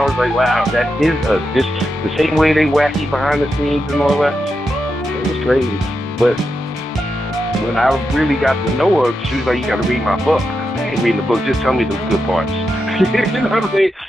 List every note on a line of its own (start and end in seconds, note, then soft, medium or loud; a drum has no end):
0.00 0.28 A5 loud
0.08 0.62 A1 loud
0.08 0.43 A2 medium
0.08 0.43 E3 medium
0.08 kick loud
0.08 closed hi-hat medium
0.31 0.48 G#5 medium
0.46 0.64 A2 medium
0.46 0.64 E3 medium
0.46 snare soft
0.46 closed hi-hat medium
0.50 0.67 G5 loud
0.65 1.00 A1 medium
0.65 1.00 A2 medium
0.65 1.00 F#3 medium
0.65 0.85 F5 medium
0.65 snare loud
0.65 closed hi-hat loud
0.87 1.05 C5 medium
1.03 1.21 C#2 medium
1.03 1.22 A2 medium
1.03 1.22 E3 medium
1.03 closed hi-hat medium
1.07 1.26 A4 medium
1.23 1.57 D2 medium
1.23 1.57 A2 medium
1.23 1.58 E3 medium
1.23 1.45 G4 loud
1.23 kick loud
1.23 closed hi-hat medium
1.45 2.54 A4 medium
1.60 1.79 F#2 medium
1.60 1.78 A2 medium
1.60 1.79 E3 medium
1.60 closed hi-hat medium
1.80 2.33 F#1 medium
1.80 2.14 A2 medium
1.80 2.14 F#3 medium
1.80 snare loud
1.80 closed hi-hat medium
2.18 2.36 A2 medium
2.18 2.36 E3 medium
2.18 closed hi-hat medium
2.37 2.90 G1 medium
2.37 2.72 G2 medium
2.37 2.72 D3 medium
2.37 kick loud
2.37 closed hi-hat medium
2.75 2.93 G2 medium
2.75 2.93 D3 medium
2.75 closed hi-hat medium
2.94 3.29 G1 loud
2.94 3.29 G2 medium
2.94 3.29 E3 loud
2.94 snare loud
2.94 closed hi-hat medium
3.31 3.50 B1 medium
3.31 3.50 G2 medium
3.31 3.50 D3 medium
3.31 snare soft
3.31 closed hi-hat medium
3.52 3.86 C2 loud
3.52 3.85 G2 medium
3.52 3.86 D3 medium
3.52 kick loud
3.52 closed hi-hat medium
3.89 4.07 E2 medium
3.89 4.07 G2 medium
3.89 4.07 D3 medium
3.89 closed hi-hat medium
3.93 4.10 D5 loud
4.09 4.62 G2 medium
4.09 4.43 G2 medium
4.09 4.43 E3 loud
4.09 4.29 G4 medium
4.09 snare loud
4.09 closed hi-hat medium
4.31 4.48 D5 medium
4.46 4.64 G2 medium
4.46 4.64 D3 medium
4.46 closed hi-hat medium
4.51 4.68 G4 medium
4.66 5.20 D2 medium
4.66 5.00 D3 medium
4.66 5.00 A3 medium
4.66 4.87 D5 loud
4.66 kick loud
4.66 closed hi-hat medium
4.89 5.06 F4 medium
5.04 5.22 D3 medium
5.04 5.22 A3 medium
5.04 closed hi-hat medium
5.08 5.62 F#4 loud
5.24 5.58 D2 medium
5.24 5.57 D3 medium
5.24 5.58 B3 medium
5.24 snare loud
5.24 closed hi-hat medium
5.60 5.79 F#2 medium
5.60 5.79 D3 medium
5.60 5.79 A3 medium
5.60 snare soft
5.60 closed hi-hat medium
5.81 6.15 G2 loud
5.81 6.14 D3 medium
5.81 6.14 A3 loud
5.81 kick loud
5.81 snare soft
5.81 closed hi-hat medium
6.18 6.37 B2 medium
6.18 6.36 D3 medium
6.18 6.36 A3 medium
6.18 closed hi-hat medium
6.37 6.71 D3 medium
6.37 6.91 D3 medium
6.37 6.71 B3 medium
6.37 snare loud
6.37 closed hi-hat loud
6.74 6.93 D3 medium
6.74 6.93 A3 medium
6.74 snare soft
6.74 closed hi-hat medium
6.95 7.48 A1 medium
6.95 7.29 A2 medium
6.95 7.29 E3 medium
6.95 7.52 F5 loud
6.95 kick loud
6.95 closed hi-hat loud
7.33 7.51 A2 medium
7.33 7.51 E3 medium
7.33 closed hi-hat medium
7.52 7.86 A1 medium
7.52 7.86 A2 medium
7.52 7.86 F#3 medium
7.52 7.72 C5 loud
7.52 snare loud
7.52 closed hi-hat medium
7.74 7.91 F5 medium
7.89 8.08 C#2 medium
7.89 8.08 A2 medium
7.89 8.08 E3 medium
7.89 closed hi-hat medium
7.95 8.11 C5 medium
8.09 8.44 D2 loud
8.09 8.43 A2 medium
8.09 8.43 E3 loud
8.09 8.30 A4 medium
8.09 kick loud
8.09 closed hi-hat medium
8.33 8.86 A4 loud
8.46 8.65 F#2 medium
8.46 8.64 A2 medium
8.46 8.65 E3 medium
8.46 closed hi-hat medium
8.66 9.00 A2 medium
8.66 9.20 A2 medium
8.66 9.00 F#3 medium
8.66 kick medium
8.66 snare loud
8.66 closed hi-hat medium
9.04 9.22 A2 medium
9.04 9.22 E3 medium
9.04 closed hi-hat medium
9.24 9.77 D2 medium
9.24 9.57 D3 medium
9.24 9.58 A3 medium
9.24 kick loud
9.24 crash loud
9.62 9.79 D3 medium
9.62 9.83 G#3 loud
9.62 9.80 A3 medium
9.62 closed hi-hat medium
9.80 10.15 D2 medium
9.80 10.15 D3 medium
9.80 10.21 A3 medium
9.80 10.16 B3 medium
9.80 snare loud
9.80 closed hi-hat medium
10.18 10.37 F#2 medium
10.18 10.36 D3 medium
10.18 10.37 A3 medium
10.18 10.40 C4 medium
10.18 closed hi-hat medium
10.38 10.73 G2 medium
10.38 10.71 D3 medium
10.38 10.72 A3 medium
10.38 10.77 C4 loud
10.38 kick medium
10.38 closed hi-hat medium
10.74 10.94 B2 medium
10.74 10.92 D3 medium
10.74 10.93 A3 medium
10.74 10.83 D4 medium
10.74 closed hi-hat medium
10.93 11.28 D3 medium
10.93 11.49 D3 medium
10.93 11.28 B3 medium
10.93 closed hi-hat loud
10.98 11.32 C4 loud
10.98 snare loud
11.32 11.50 D3 medium
11.32 11.51 A3 medium
11.32 11.92 A3 loud
11.32 closed hi-hat medium
11.36 snare soft
11.53 12.07 D2 medium
11.53 11.86 D3 medium
11.53 11.87 A3 medium
11.53 kick loud
11.53 closed hi-hat medium
11.91 12.08 D3 medium
11.91 12.09 A3 medium
11.91 13.60 A3 medium
11.91 snare soft
11.91 closed hi-hat medium
12.10 12.44 D2 medium
12.10 12.44 D3 medium
12.10 12.43 B3 medium
12.10 snare loud
12.10 closed hi-hat medium
12.47 12.66 F#2 medium
12.47 12.65 D3 medium
12.47 12.66 A3 medium
12.47 closed hi-hat medium
12.67 13.02 G2 medium
12.67 13.01 D3 medium
12.67 13.01 A3 medium
12.67 13.09 F5 loud
12.67 kick loud
12.67 snare soft
12.67 closed hi-hat medium
13.05 13.24 B2 medium
13.05 13.23 D3 medium
13.05 13.23 A3 medium
13.05 13.25 A5 medium
13.05 closed hi-hat medium
13.25 13.59 D3 medium
13.25 13.79 D3 medium
13.25 13.59 B3 medium
13.25 13.46 F5 medium
13.25 snare loud
13.25 closed hi-hat medium
13.44 13.63 D5 medium
13.61 13.79 D3 medium
13.61 13.79 A3 medium
13.61 13.79 D5 medium
13.61 snare soft
13.61 closed hi-hat medium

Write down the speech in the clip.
was like, wow, that is us. Just the same way they wacky behind the scenes and all that. It was crazy. But when I really got to know her, she was like, "You got to read my book." I, said, I ain't reading the book. Just tell me the good parts. you know what I'm saying?